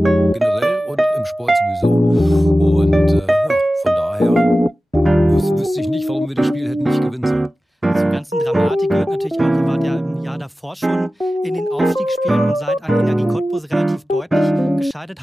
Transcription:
Already playing: F2 F3 G#3 D#4 G4
0.05 C#5
0.41 D#5
0.62 D5
0.99 D#5
1.48 F5
1.82 A#2 F3 B3 D4 G#4
2.18 D#2 D#3 F3 D4 G4
2.93 D5
3.29 D#5
3.50 C#5
3.86 D#5
4.20 F3 A#3 B3 D4 G#4
4.36 F5
4.93 D#2 D#3 D4 F4 G4
5.05 D#3 G3 D4 F4
5.43 G4
5.65 F#4
5.78 D#4
6.15 D#4
6.37 D3 A#3 C4 D4 F#4
6.85 D3 A#3 C4 F#4
7.23 D3 A#3 C4 F#4
7.83 G2 F3 A#3 D4
7.94 G2 F3 A#3 D4
8.32 A#4
8.54 G2 F3 A#3 D4 A4
8.70 G4
8.90 G2 F3 A#3 D4
9.07 G4
9.31 E4
9.39 C3 E3 A#3 C#4
10.82 F3 C4 D#4 G#4
11.20 F#4
11.58 G#4
11.79 F3 C4 D#4 G#4 A#4
11.95 C5
12.18 C5
12.28 A#2 G#3 B3 D4 D5
12.68 C#5
12.88 A#2 G#3 B3 D4 A#4
13.02 F#4
13.26 F4
13.72 D#3 G3 D4 F4
14.10 G4
14.31 D#3 G3 D4 D#4 F4
14.59 C4
14.67 C#4

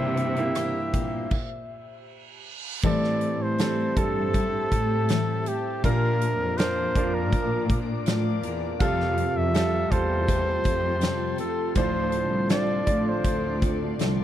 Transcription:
Already playing: G2 C3 E3 A#3 C4 E4 G4 C5 E5 G5
0.17 closed hi-hat
0.36 A#3 E4 G4, closed hi-hat
0.55 E3 A#3 C4 G4, cross-stick, closed hi-hat
0.94 A#2 A#3 C4 G4, kick, closed hi-hat
1.31 kick, crash, reverse cymbal
2.83 A2 E3 G3 C4 E4 G4 A4 C5 D5 E5 A5, kick, crash
3.04 snare
3.21 closed hi-hat
3.40 A2 C5
3.58 A2 E3 G3 C4 E4 A4, snare, closed hi-hat
3.96 G2 G3 C4 A4, kick, closed hi-hat
4.33 G3 C4 E4 A4, kick, closed hi-hat
4.72 A2 G3 C4 E4 A4, kick, closed hi-hat
5.08 A2 E3 G3 C4 E4 A4, snare, closed hi-hat
5.46 G3 C4 E4 G4 A4, closed hi-hat
5.84 A#2 F3 A#3 D4 F4 A#4 D5 D6, kick, closed hi-hat
6.21 closed hi-hat
6.40 F2
6.58 A#2 F3 A#3 D4 A#4 C5, snare, closed hi-hat
6.95 F2 F3 D4 A#4, kick, closed hi-hat
7.14 A#4
7.32 A#2 F3 A#3 D4 A#4, kick, closed hi-hat
7.69 A#3 D4 A#4, kick, closed hi-hat
8.06 A2 F3 D4 A#4, snare, closed hi-hat
8.43 E2 A#3 D4 A#4, closed hi-hat
8.80 F2 C3 G3 A3 C4 F4 A4 F5 G5 C6, kick, closed hi-hat
9.00 snare
9.18 closed hi-hat
9.36 F2 E5
9.54 C3 G3 A3 C4 F4 A4, snare, closed hi-hat
9.91 E2 G3 F4 A4 C5, kick, closed hi-hat
10.28 G3 A3 C4 A4, kick, closed hi-hat
10.64 F2 G3 A3 C4 A4, kick, closed hi-hat
11.01 F2 C3 G3 A3 C4 A4, snare, closed hi-hat
11.38 G3 A3 C4 A4, closed hi-hat
11.75 D2 A2 D3 F3 A3 C4 D4 A4 C5 D5, kick, closed hi-hat
12.12 closed hi-hat
12.31 C2
12.49 D3 F3 A3 C4 D4 A4 C5 D5, snare, closed hi-hat
12.86 A2 F3 D4 D5, kick, closed hi-hat
13.09 C5
13.24 D2 F3 A3 C4 A4, kick, closed hi-hat
13.62 A3 C4 A4, kick, closed hi-hat
13.99 C2 D3 F3 A3 C4 A4, snare, closed hi-hat

